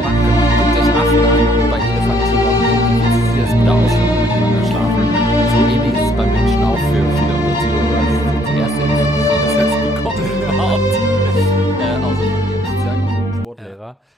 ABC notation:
X:1
M:4/4
L:1/16
Q:1/4=72
K:Bb
V:1 name="Violin section"
b2 b2 b2 b2 b2 b2 b2 b2 | a2 a2 a2 a2 b2 b2 b2 b2 | b2 b2 b2 b2 b2 b2 b2 b2 | b2 b2 b2 b2 b2 b2 b2 b2 |]
V:2 name="Violin section"
F4 B3 A G6 F2 | E6 D6 E F G2 | F8 d8 | c6 B2 A4 G2 z2 |]
V:3 name="Viola section"
D8 B,8 | G,2 F,2 G,2 A,2 B,4 G,4 | F,4 B,4 A,8 | G,4 B,2 D2 C2 B,2 C2 B,2 |]
V:4 name="Cello section" clef=bass
B,,4 B,,4 B,,4 B,,4 | B,,4 B,,4 B,,4 B,,4 | D,4 D,4 D,4 D,4 | G,,4 G,,4 G,,4 G,,4 |]
V:5 name="Double bass section" clef=bass
B,,,4 B,,,4 B,,,4 B,,,4 | B,,,4 B,,,4 B,,,4 B,,,4 | D,,4 D,,4 D,,4 D,,4 | G,,,4 G,,,4 G,,,4 G,,,4 |]